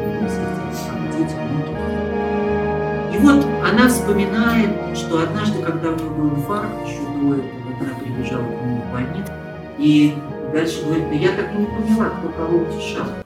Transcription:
Already playing: D#2 D#3 F#3 G#3 A#3 G#4 A#4 D#5 G#5
0.20 D#2 D#3 F#3 A#3 F#4 F#5
0.57 A#3 A#4 D#5
0.94 D#2 D#3 F#3 A#3 D#4 D#5
1.34 A#3 A#4 D#5
1.56 D#3
1.60 A#3
1.65 D4
1.69 A#4
1.74 D#2 D3 G#3 A#3 G#4 A#4 D5 G#5
2.11 A#3 A#4 D5
2.45 D#2 G#3
2.78 A#3 A#4 D5
3.10 D#2 D3 G#3 A#3 G#4 G#5
3.45 A#3 B3 A#4 D5
3.61 D#3
3.65 A#3
3.74 A#4 F#5
3.78 D#2 D#3 F#3 A#3 F#4 F#5
4.12 A#3 A#4 D#5
4.44 D#2 F3 G#3 F4 F5
4.80 F#3 A#3 A#4 D#5
4.95 G#2
5.13 G#1 D#3 F#3 G#3 B3 D#4 B4 D#5
5.49 F#3 B3 B4 D#5
5.67 A#2
5.72 F3
5.76 F4
5.81 D3 A#3 D4 A#4 D5
5.85 A#1 F3 A#3 D5
6.21 F3 A#4 F5
6.58 A#1
6.97 F3 A#4 F5
7.38 A#1 A#3 A#4 A#5
7.42 F3 A#3
7.76 F3 A#4 F5
7.96 D#3
8.01 F#3
8.05 D#4
8.10 D#2 D#3 F#3 G#3 A#4 D#5 G#5
8.14 F#3 A#3 G#4
8.48 F#3 A#4 D#5
8.83 D#2 F#3 A#3 F#4 F#5
9.18 F#3 G#3 G#4 A#4 D#5
9.27 F#4
9.37 F4
9.44 F#4
9.53 D#2 D#3 F#3 D#4 D#5
9.91 F#3 A#3 A#4 D#5
10.12 D#3
10.16 F3
10.26 D#2 D#3 G#3 A#3 G#4 A#4 G#5
10.30 F3 G#3 G#5
10.64 F3 A#4 D5
10.96 D#2 B3
11.29 F3 A#4 D5
11.61 D#2 A#3 A#4 A#5
11.96 F3 A#4 D5
12.12 D#3 F#3 F#4 F#5
12.16 F#3
12.21 D#4
12.25 D#2 F#3 G#3 G#4 A#4 G#5
12.30 D#3 F#3 A#3 D#4 A#4 D#5 G#5
12.63 F#3 A#4 D#5
12.81 G#2
12.86 G#3
12.90 D#4
12.94 G#1 G#3 F#4 B4 F#5
12.99 D#3 F#3 B3 C#4 D#5

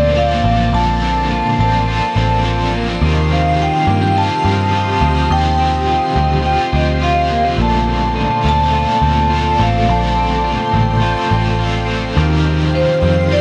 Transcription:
Already playing: D2 A#2 F3 A#3 C4 D4 F4 A4 D5 A5 C6
0.16 F3 C4 D4 F4 F5
0.21 A4
0.44 A1 C4
0.72 A#1 A#2 D3 F3 C4 D4 A4 A5
1.02 C4
1.31 F4
1.58 A1 C4 D4 A4 A5
1.64 F3
1.86 F3 C4 F4
1.90 D4 A4
2.16 A1 C4
2.43 F3 C4 D4 F4
2.48 A4
2.73 A#3
2.88 C4
2.98 D#2 D#3 F3 G4 D#5 F5
3.03 C4 F4 G4
3.31 C4 F5
3.59 F4 G5
3.87 G2 A#3
4.02 C4
4.14 F3 C4 F4 A5
4.20 G4
4.45 G2 C4
4.71 F3 C4 F4
4.77 G4
5.01 D2 C4
5.27 D#2 D#3 F3 G5
5.32 C4 F4 G4 G5
5.58 C4
5.87 F4
6.16 D2 C4
6.42 F3 C4 F4 G5
6.46 F4 G4
6.73 D2 C4 D#5
7.00 F3 C4 F4 F5
7.05 G4
7.30 A#3
7.45 C4
7.57 A#1 A#2 D3 A3 C4 F4 A4 D5 A5
7.62 A5
7.87 C4
8.15 D#4
8.30 F4
8.43 D2 C4 F4 A4
8.47 A3 C4 A5
8.71 A3 C4 F4
8.75 F4 A4
9.02 D2 C4
9.28 A3 C4 F4
9.34 A4
9.59 A1 C4 F5
9.85 A#1 A#2 D3 A3 G5
9.90 C4 F4 A4 A5
10.16 C4
10.44 F4
10.73 A1 C4
11.00 A3 C4 F4
11.05 A4
11.30 A1 C4
11.58 A3 C4 F4
11.63 A4
11.87 C4
12.14 D#2 D#3 F3 D#4 G4 F5 C6
12.19 C4 F4 G4
12.45 C4
12.74 F4 C5
13.02 F2 C4
13.29 F3 C4 F4 D5
13.34 G4

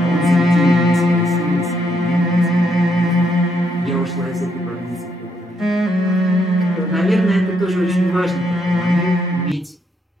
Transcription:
Already playing: A#2 F3 C4 F4
1.65 F3
5.60 G#3
5.86 F#3
6.60 F3
6.86 F#3
7.62 F#3
8.09 F3

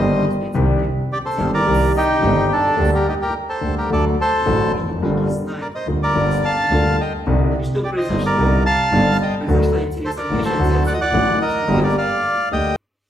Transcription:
Already playing: C5 D#5
0.00 G1 G2 D#3 G3 A#3 G4
0.54 C2 C3 D#3 G3 C4 G4
1.13 G4 D5
1.25 A4 C5
1.38 G1 G2 D#3 G3 C4 G4
1.54 A#4 D5
1.66 C2 C3 D#3 G3 C4 G4
1.96 D#4 G4
2.21 G1 G2 D#3 G3 C4 G4
2.52 D4 A4
2.76 D2 D3 G3 A#3 G4
2.95 G4 A#4
3.08 D#4 G4
3.21 G4 A#4
3.49 A4 C5
3.61 D2 D3 G3 A#3 G4
3.78 G4 A#4
3.89 D2 D3 F#3 A3 F#4 A4 D5
4.21 A4 C5
4.46 A1 A2 D3 F#3 A3 F#4
4.74 F1
4.82 E2
4.88 F2
4.95 F#2
5.02 G1 G2 D3 G3 A#3 F4
5.62 A#4 D5
5.75 C5 D#5
5.87 D2 D3 G3 A#3 F4
6.03 A#4 D5
6.15 G1 G2 D3 G3 A#3 F4
6.45 F5 A5
6.70 D2 D3 G3 A#3 F4
7.01 D#5 G5
7.27 C2 C3 D3 G3 C4 D#4
7.84 G4 D5
7.97 C5 D#5
8.10 G1 G2 D3 G3 C4 D#4
8.26 A#4 D5
8.37 C2 C3 D3 G3 C4 D#4
8.66 F5 A5
8.92 G1 G2 D3 G3 C4 D#4
9.22 D#5 G5
9.47 D2 D3 F#3 A3 F#4
10.05 A4 C5
10.18 A#4 D5
10.30 A1 A2 D3 F#3 A3 F#4
10.45 A4 C5
10.58 D2 D3 F#3 A3 F#4
10.86 D5 F#5
10.94 D#5
11.01 D5 F#5
11.13 A1 A2 D3 F#3 A3 F#4
11.42 A#4 D#5
11.68 G1 G2 D3 A3 A#3 G4
11.83 A#4 D5
11.98 D5 F5
12.51 D2 D3 A3 A#3 G4 D#5 G5

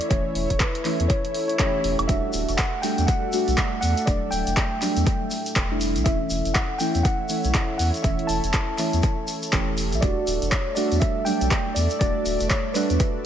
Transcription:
Already playing: E4 A4 C#5 D5 E5
0.01 closed hi-hat
0.09 E1 E3 A3 C#4 E4 C#5, kick, closed hi-hat
0.35 E1, open hi-hat
0.50 E1, kick, closed hi-hat
0.59 B4, kick, clap, closed hi-hat
0.75 closed hi-hat
0.84 E3 A3 C#4 E4, clap, open hi-hat
1.00 E2, closed hi-hat
1.08 C#5, kick, closed hi-hat, swell
1.25 closed hi-hat
1.34 open hi-hat
1.48 C#5, closed hi-hat
1.58 E3 A3 C#4 G4 C#5, kick, clap, closed hi-hat
1.84 E1, open hi-hat
1.99 E1, closed hi-hat, high woodblock
2.08 E1 G3 A3 D4 F#4 D5 E5, kick, closed hi-hat, shaker
2.33 D1, open hi-hat, shaker
2.49 E1, closed hi-hat, shaker
2.57 F#5, kick, clap, closed hi-hat, shaker
2.82 G3 A3 D4 F#4 G5, open hi-hat, shaker
2.98 E2, closed hi-hat, shaker
3.07 F#5, kick, closed hi-hat, shaker
3.32 G3 A3 D4 F#4, open hi-hat, shaker
3.48 B1, closed hi-hat, shaker
3.57 kick, clap, closed hi-hat, shaker
3.81 E2 F#5, open hi-hat, shaker
3.97 closed hi-hat, shaker
4.06 E1 F#3 G3 A3 D4 D5, kick, closed hi-hat, shaker
4.31 D1 G5, open hi-hat, shaker
4.47 E1, closed hi-hat, shaker
4.57 kick, clap, closed hi-hat, shaker
4.81 F#3 G3 A3 D4, clap, open hi-hat, shaker
4.97 E2, closed hi-hat, shaker
5.06 kick, closed hi-hat, shaker
5.31 open hi-hat, shaker
5.46 closed hi-hat, shaker
5.55 E1, kick, clap, closed hi-hat, shaker
5.71 G3 A3 D4 E4
5.81 open hi-hat, shaker
5.96 B1, closed hi-hat, shaker
6.04 E1 E3 A3 C#4 E4 A4 C#5 E5, kick, closed hi-hat, shaker
6.30 E1, open hi-hat, shaker
6.45 E1, closed hi-hat, shaker
6.54 F#5, kick, clap, closed hi-hat, shaker
6.78 E3 A3 C#4 E4 G5, open hi-hat, shaker
6.95 E2, closed hi-hat, shaker
7.03 F#5, kick, closed hi-hat, shaker
7.29 E3 A3 C#4 E4, open hi-hat, shaker
7.44 B1, closed hi-hat, shaker
7.54 kick, clap, closed hi-hat, shaker
7.78 E2 F#5, open hi-hat, shaker
7.94 closed hi-hat, shaker
8.03 E1 E3 A3 C#4 E4 E5, kick, closed hi-hat, shaker
8.19 closed hi-hat
8.27 E1 A5, open hi-hat, shaker
8.44 E1, closed hi-hat, shaker
8.53 kick, clap, closed hi-hat, shaker
8.78 E3 A3 C#4 E4, clap, open hi-hat, shaker
8.93 E2, closed hi-hat, shaker
9.03 kick, closed hi-hat, shaker
9.28 open hi-hat, shaker
9.43 closed hi-hat, shaker
9.52 E1 E3 A3 C#4 G4, kick, clap, closed hi-hat, shaker
9.78 open hi-hat, shaker
9.92 B1 E5, closed hi-hat, shaker
10.01 E1 G3 A3 D4 F#4 D5 E5, kick, closed hi-hat, shaker
10.27 D1, open hi-hat, shaker
10.42 E1, closed hi-hat, shaker
10.51 C#5, kick, clap, closed hi-hat, shaker
10.75 G3 A3 D4 F#4 D5, open hi-hat, shaker
10.92 E2, closed hi-hat, shaker
11.00 E5, kick, closed hi-hat, shaker
11.25 F#3 G3 A3 D4 G5, open hi-hat, shaker
11.41 B1, closed hi-hat, shaker
11.51 kick, clap, closed hi-hat, shaker
11.74 E2 D5, open hi-hat, shaker
11.90 closed hi-hat, shaker
11.99 E1 G3 A3 D4 F#4 D5, kick, closed hi-hat, shaker
12.26 D1, open hi-hat, shaker
12.40 E1, closed hi-hat, shaker
12.49 C#5, kick, clap, closed hi-hat, shaker
12.74 G3 A3 D4 F#4 B4, clap, open hi-hat, shaker
12.90 E2, closed hi-hat, shaker
13.00 kick, closed hi-hat, shaker

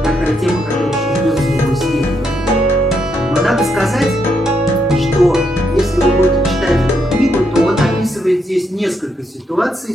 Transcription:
Already playing: E1
0.04 D3 G#3 B3 E4 G#4, high conga
0.26 A1 D3 G#3 B3 E4, cowbell, high conga
0.48 A4, cowbell, high conga
0.70 E3 B3 C#4 E4, cowbell, high conga
0.93 C#4, high conga
1.15 cowbell, high conga
1.37 E1 B3 C#4 E4 G#4, high conga, low conga
1.59 muted nylon-string guitar stroke, cowbell, high conga, low conga
1.80 D3 G#3 B3 E4 B4, high conga
2.02 F#1 D3 G#3 B3 E4, cowbell, high conga
2.25 E4, cowbell, high conga
2.47 C#3 E3 A3 C#4 F#4, cowbell, high conga
2.69 cowbell, high conga
2.91 E4, cowbell, high conga
3.13 E1 E3 A3 C#4 F#4, cowbell
3.35 D4, muted nylon-string guitar stroke, cowbell, high conga
3.57 D3 G#3 B3 E4 G#4, high conga
3.79 A1 D3 G#3 B3 E4, cowbell, high conga
4.02 A4, cowbell, high conga
4.24 E3 B3 C#4 E4, cowbell, high conga
4.46 C#4, high conga
4.67 cowbell, high conga
4.90 E1 B3 C#4 E4 G#4, high conga, low conga
5.12 muted nylon-string guitar stroke, cowbell, high conga, low conga
5.34 D3 G#3 B3 E4 B4, high conga
5.56 F#1 D3 G#3 B3 E4, cowbell, high conga
5.79 E4, cowbell, high conga
6.00 C#3 E3 A3 C#4 F#4, cowbell, high conga
6.23 cowbell, high conga
6.45 E4, cowbell, high conga
6.67 E1 E3 A3 C#4 F#4, cowbell
6.89 D4, muted nylon-string guitar stroke, cowbell, high bongo, high conga
7.11 G#1 D3 G#3 B3 E4 G#4, low bongo, high conga
7.33 A1 D3 G#3 B3 E4, cowbell, low bongo, high conga
7.56 A4, cowbell, low bongo, high conga
7.77 A1 A2 E3 A3 B3 C#4 E4 A4, low bongo, low conga

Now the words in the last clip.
такая тема, которая еще ждет своего исследования. Но надо сказать, что если вы будете читать эту книгу, то он описывает здесь несколько ситуаций,